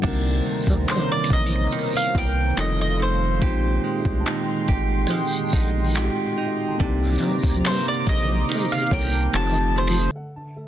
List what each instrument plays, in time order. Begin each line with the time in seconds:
0.01 analog synth bass C2, clean electric guitar C3 D4, analog synth pad D#3 A#4 C5 A#5, tine electric piano G3 A#3 C4, kick, closed hi-hat, crash
0.06 tine electric piano D#4 A#4
0.46 clean electric guitar D#3
0.67 analog synth bass D2, kick
0.88 clean electric guitar A#3, mandolin C5, clap, closed hi-hat
1.12 mandolin D5
1.30 analog synth bass A#1, mandolin D#5, kick, closed hi-hat
1.72 clean electric guitar D#3, closed hi-hat
1.97 mandolin F5
2.15 analog synth bass C2, clean electric guitar A#3, mandolin G5, kick
2.56 analog synth bass F1, clean electric guitar F2, tine electric piano G3 C4 D#4 F4 A4, analog synth pad A4 F5 C6, mandolin D#5, clap, closed hi-hat
2.81 mandolin D#5
2.99 clean electric guitar A3, mandolin C5
3.39 analog synth bass A#1, clean electric guitar A#2 G4, tine electric piano G#3 C4 D#4, analog synth pad G#3 G5, kick, closed hi-hat
3.44 tine electric piano F4 G4
3.84 clean electric guitar G#3
4.05 analog synth bass C2, kick
4.26 clean electric guitar D#4, clap, closed hi-hat
4.68 analog synth bass G#1, clean electric guitar G4, kick, closed hi-hat
5.10 clean electric guitar G#3, closed hi-hat
5.53 analog synth bass A#1, clean electric guitar D#4, kick
5.94 tine electric piano G#3 C4 D#4 F4 F#4, clean electric guitar G4, clap, closed hi-hat
6.04 tine electric piano G4
6.38 clean electric guitar D#4
6.78 analog synth bass C2, clean electric guitar C3 D4, tine electric piano A#3 C4, analog synth pad C5 A#5 D6, kick, closed hi-hat
6.83 tine electric piano D#4 G4
7.22 clean electric guitar D#3
7.43 analog synth bass D2, kick
7.64 clean electric guitar A#3, mandolin C5, clap, closed hi-hat
7.88 mandolin D5
8.07 analog synth bass A#1, mandolin D#5, kick, closed hi-hat
8.49 clean electric guitar D#3, closed hi-hat
8.72 mandolin F5
8.91 analog synth bass C2, clean electric guitar A#3, mandolin G5, kick
9.32 analog synth bass F1, clean electric guitar F2, tine electric piano A3 C4 D#4 F4 G4, analog synth pad F4 C5 A5 D#6, mandolin A5, clap, closed hi-hat
9.76 clean electric guitar A3, mandolin C5